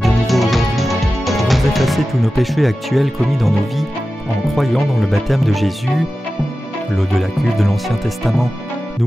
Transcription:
Already playing: analog polysynth A3 C#4 F#4 C#5, string section C#5
0.05 analog synth bass F#1, synth arpeggio sound F#3, violin section A3 F#4, string section A4 F#5 C#6, kick, closed hi-hat
0.17 synth arpeggio sound C#4, closed hi-hat
0.29 analog synth bass F#2, synth arpeggio sound G#3, analog polysynth A3 C#4 F#4 C#5, open hi-hat
0.41 analog synth bass F#2, synth arpeggio sound F#3, violin section C#4 E4, closed hi-hat
0.54 analog synth bass F#1, synth arpeggio sound F#3, kick, snare, clap, closed hi-hat
0.66 synth arpeggio sound A3, snare, closed hi-hat
0.78 analog synth bass F#2, synth arpeggio sound F#3, analog polysynth A3 C#4 F#4 C#5, open hi-hat
0.90 analog synth bass F#2, violin section A3 C#4, synth arpeggio sound F#4, closed hi-hat
1.02 analog synth bass F#1, synth arpeggio sound F#3, kick, closed hi-hat
1.15 synth arpeggio sound C#4, closed hi-hat
1.27 analog synth bass F#2, synth arpeggio sound G#3, violin section G#3 B3, analog polysynth A3 C#4 F#4 C#5, open hi-hat
1.39 analog synth bass F#2, synth arpeggio sound F#3, closed hi-hat
1.51 analog synth bass F#1, synth arpeggio sound F#3, kick, snare, clap, closed hi-hat
1.63 violin section G#3 B3, synth arpeggio sound A3, closed hi-hat
1.76 analog synth bass F#2, analog polysynth A2 A3 C#4 F#4 C#5, synth arpeggio sound F#3, snare, open hi-hat
1.88 analog synth bass F#2, synth arpeggio sound F#4, snare, closed hi-hat
2.00 analog polysynth A2 A3 C#4 E4 C#5, string section E3 A3 C#4 A4 C#5, violin section E4, closed hi-hat
2.25 closed hi-hat
2.37 violin section C#4, closed hi-hat
2.49 snare, closed hi-hat
2.61 closed hi-hat
2.73 closed hi-hat
2.85 violin section C#4, closed hi-hat
2.98 closed hi-hat
3.10 closed hi-hat
3.22 violin section E4, closed hi-hat
3.34 closed hi-hat
3.46 snare, closed hi-hat
3.59 violin section C#4, closed hi-hat
3.71 closed hi-hat
3.83 closed hi-hat
3.95 string section A2 D4 D5, analog polysynth A2 A3 D4 E4 D5, violin section E4, closed hi-hat
4.08 closed hi-hat
4.20 closed hi-hat
4.32 violin section D4, closed hi-hat
4.44 snare, closed hi-hat
4.56 closed hi-hat
4.69 closed hi-hat
4.81 violin section D4, closed hi-hat
4.93 closed hi-hat
5.05 closed hi-hat
5.17 violin section E4, closed hi-hat
5.29 closed hi-hat
5.42 snare, closed hi-hat
5.54 violin section D4, closed hi-hat
5.66 closed hi-hat
5.78 closed hi-hat
5.90 analog polysynth B2 B3 D4 F#4 D5, string section F#3 B3 D4 B4, violin section F#4, closed hi-hat
6.03 closed hi-hat
6.15 closed hi-hat
6.27 violin section E4, closed hi-hat
6.39 snare, closed hi-hat
6.51 closed hi-hat
6.64 closed hi-hat
6.76 violin section E4, closed hi-hat
6.88 closed hi-hat
7.00 closed hi-hat
7.12 violin section F#4, closed hi-hat
7.24 closed hi-hat
7.37 snare, closed hi-hat
7.49 violin section E4
7.61 closed hi-hat
7.73 closed hi-hat
7.85 violin section F#4, closed hi-hat
7.98 closed hi-hat
8.10 closed hi-hat
8.22 violin section E4, closed hi-hat
8.34 snare, closed hi-hat
8.46 closed hi-hat
8.59 closed hi-hat
8.71 violin section C#4, closed hi-hat
8.83 closed hi-hat

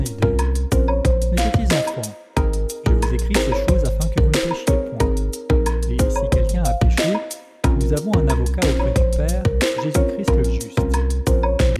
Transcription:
Already playing: synth pluck C4 C#4 F4 A#4
0.06 closed hi-hat, cabasa
0.22 808-style bass C2, synth pluck C4 C#4 F4 A#4, marimba A#4, kick
0.39 cross-stick, closed hi-hat, high woodblock
0.55 closed hi-hat
0.72 808-style bass A#1, synth pluck C4 C#4 F4 A#4, marimba C5, kick, closed hi-hat, cabasa
0.88 marimba C#5, high woodblock
1.05 808-style bass A#1, marimba C5, kick, closed hi-hat
1.22 closed hi-hat
1.38 marimba F5, snare, closed hi-hat, cabasa
1.54 808-style bass C2, kick
1.71 marimba D#5, cross-stick, snare, closed hi-hat
1.87 closed hi-hat, high woodblock
2.03 closed hi-hat, cabasa
2.36 808-style bass G#1, synth pluck C4 D#4 G#4 A#4, marimba A#4, kick, closed hi-hat, high woodblock
2.53 closed hi-hat
2.69 closed hi-hat, cabasa
2.86 808-style bass A#1, synth pluck C4 D#4 G#4 A#4, marimba A#4, kick
3.02 cross-stick, closed hi-hat, high woodblock
3.19 closed hi-hat
3.35 808-style bass G#1, synth pluck C4 D#4 G#4 A#4, marimba C5, snare, closed hi-hat, cabasa
3.52 marimba C#5, high woodblock
3.68 808-style bass G#1, marimba C5, kick, closed hi-hat
3.85 closed hi-hat
4.01 closed hi-hat, cabasa
4.18 808-style bass A#1, marimba A#4, kick
4.34 marimba C5, snare, closed hi-hat
4.51 high woodblock
4.67 synth pluck C4 D#4 G#4 A#4, marimba C#5, kick, closed hi-hat, cabasa
5.00 808-style bass G#1, synth pluck C4 D#4 G#4 A#4, marimba A#4, kick, closed hi-hat, high woodblock
5.17 closed hi-hat
5.33 closed hi-hat, cabasa
5.50 808-style bass A#1, synth pluck C4 D#4 G#4 A#4, marimba A#4, kick
5.66 cross-stick, closed hi-hat, high woodblock
5.83 closed hi-hat
5.99 808-style bass G#1, synth pluck C4 D#4 G#4 A#4, marimba C5, kick, closed hi-hat, cabasa
6.15 marimba C#5, high woodblock
6.32 808-style bass G#1, marimba C5, kick, closed hi-hat
6.49 closed hi-hat
6.65 marimba F5, closed hi-hat, cabasa
6.81 808-style bass A#1, kick
6.98 marimba D#5, snare, closed hi-hat
7.15 high woodblock
7.31 closed hi-hat, cabasa
7.64 808-style bass A#1, synth pluck C4 C#4 F4 A#4, marimba A#4, kick, closed hi-hat, high woodblock
7.81 closed hi-hat
7.97 closed hi-hat, cabasa
8.13 808-style bass C2, synth pluck C4 C#4 F4 A#4, marimba A#4, kick
8.30 cross-stick, closed hi-hat, high woodblock
8.46 closed hi-hat
8.62 808-style bass A#1, synth pluck C4 C#4 F4 A#4, marimba C5, snare, closed hi-hat, cabasa
8.79 marimba C#5, high woodblock
8.96 808-style bass A#1, marimba C5, kick, closed hi-hat
9.13 closed hi-hat
9.29 closed hi-hat, cabasa
9.45 808-style bass C2, marimba A#4, kick
9.62 marimba C5, snare, closed hi-hat
9.78 high woodblock
9.94 synth pluck C4 C#4 F4 A#4, marimba C#5, kick, closed hi-hat, cabasa
10.27 808-style bass A#1, synth pluck C4 C#4 F4 A#4, marimba A#4, kick, closed hi-hat, high woodblock
10.44 closed hi-hat
10.61 closed hi-hat, cabasa
10.77 808-style bass C2, synth pluck C4 C#4 F4 A#4, marimba A#4, kick
10.94 cross-stick, closed hi-hat, high woodblock
11.10 closed hi-hat
11.27 808-style bass A#1, synth pluck C4 C#4 F4 A#4, marimba C5, kick, closed hi-hat, cabasa
11.43 marimba C#5, high woodblock
11.60 808-style bass A#1, marimba C5, kick, snare, closed hi-hat

